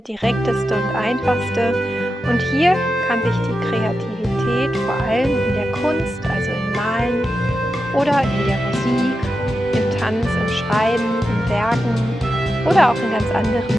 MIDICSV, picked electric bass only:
0, 0, Header, 1, 2, 480
1, 0, Start_track
1, 0, Key_signature, 0, "major"
1, 0, Tempo, 502513
1, 211, Time_signature, 4, 2, 24, 8
1, 5490, Tempo, 496689
1, 13246, End_track
2, 0, Start_track
2, 0, Title_t, "Picked electric bass"
2, 0, Program_c, 0, 34
2, 214, Note_on_c, 0, 36, 65
2, 1157, Note_off_c, 0, 36, 0
2, 1173, Note_on_c, 0, 31, 71
2, 2117, Note_off_c, 0, 31, 0
2, 2136, Note_on_c, 0, 29, 81
2, 3078, Note_off_c, 0, 29, 0
2, 3089, Note_on_c, 0, 34, 73
2, 4033, Note_off_c, 0, 34, 0
2, 4056, Note_on_c, 0, 36, 75
2, 4994, Note_off_c, 0, 36, 0
2, 5017, Note_on_c, 0, 31, 67
2, 5956, Note_off_c, 0, 31, 0
2, 5977, Note_on_c, 0, 29, 72
2, 6920, Note_off_c, 0, 29, 0
2, 6931, Note_on_c, 0, 34, 66
2, 7877, Note_off_c, 0, 34, 0
2, 7896, Note_on_c, 0, 36, 101
2, 8635, Note_off_c, 0, 36, 0
2, 8855, Note_on_c, 0, 31, 86
2, 9226, Note_off_c, 0, 31, 0
2, 9342, Note_on_c, 0, 31, 92
2, 9710, Note_off_c, 0, 31, 0
2, 9819, Note_on_c, 0, 29, 95
2, 10555, Note_off_c, 0, 29, 0
2, 10778, Note_on_c, 0, 34, 92
2, 11146, Note_off_c, 0, 34, 0
2, 11266, Note_on_c, 0, 35, 99
2, 11631, Note_off_c, 0, 35, 0
2, 11735, Note_on_c, 0, 36, 101
2, 12471, Note_off_c, 0, 36, 0
2, 12691, Note_on_c, 0, 31, 86
2, 13060, Note_off_c, 0, 31, 0
2, 13172, Note_on_c, 0, 36, 84
2, 13246, Note_off_c, 0, 36, 0
2, 13246, End_track
0, 0, End_of_file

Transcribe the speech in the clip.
direkteste und einfachste und hier kann sich die Kreativität vor allem in der Kunst, also im Malen oder in der Musik, im Tanz, im Schreiben, im Werken oder auch in ganz anderen